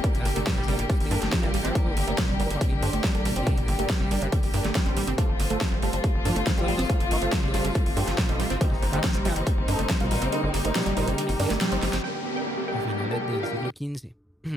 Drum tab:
CC |----------------|----------------|----------------|----------------|
HH |xxoxx-oxxooxxxox|x-oxx-oxx-oxxxox|xxoxx-oxxooxxxox|x-oxx-oxx-oxxxox|
SD |----o------oo---|----o-------o---|----o------oo---|----o-------o---|
BD |o---o---o---o---|o---o---o---o---|o---o---o---o---|o---o---o---o---|

CC |----------------|----------------|----------------|x---------------|
HH |xxoxx-oxxooxxxox|x-oxx-oxx-oxxxox|x-oxxxoxxooxxxox|----------------|
SD |----o------oo---|----o-------o---|----o------oo-oo|----------------|
BD |o---o---o---o---|o---o---o---o---|----------------|----------------|